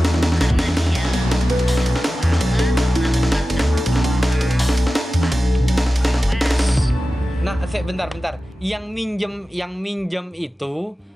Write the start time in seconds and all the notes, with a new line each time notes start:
Already playing: E2 G3 D4 E4 F#4
0.05 snare, ride
0.14 snare
0.23 snare, ride
0.32 snare
0.41 B1, snare, ride
0.50 E2, kick
0.59 snare, ride
0.68 snare
0.77 E2, snare, ride
0.86 snare
0.95 B1 B3 C#4 D4 A4, kick, ride, downlifter
1.05 snare
1.13 kick, ride
1.23 B1
1.31 snare, ride
1.41 ride
1.50 B4, kick, ride
1.59 ride
1.68 open hi-hat
1.77 snare
1.86 ride
1.96 snare
2.04 snare, ride
2.23 E2, ride
2.32 snare
2.41 B1, kick, ride
2.59 A4, snare, ride
2.69 B1
2.77 snare, ride
2.95 E4, kick, ride
3.05 snare
3.14 ride
3.23 snare
3.32 F#1, snare, ride
3.50 F#1, kick, ride
3.59 D2, snare, ride
3.68 D2
3.77 kick, ride
3.86 B1, kick, ride
3.96 snare
4.04 kick, ride
4.14 B1
4.23 snare, ride
4.32 ride
4.41 kick, ride
4.51 ride
4.59 open hi-hat
4.69 snare
4.77 ride
4.87 snare
4.95 snare, ride
5.13 E2, ride
5.23 snare
5.32 B1, kick, ride
5.59 B1
5.68 ride
5.78 snare, ride
5.86 snare
5.96 ride
6.05 snare, ride
6.14 snare
6.22 F#1, ride
6.32 B1, kick
6.41 snare, ride
6.46 snare, ride
6.51 snare, ride
6.59 B1, snare, ride
6.69 snare
6.77 B1 B3 C#4 D4 A4, kick, impact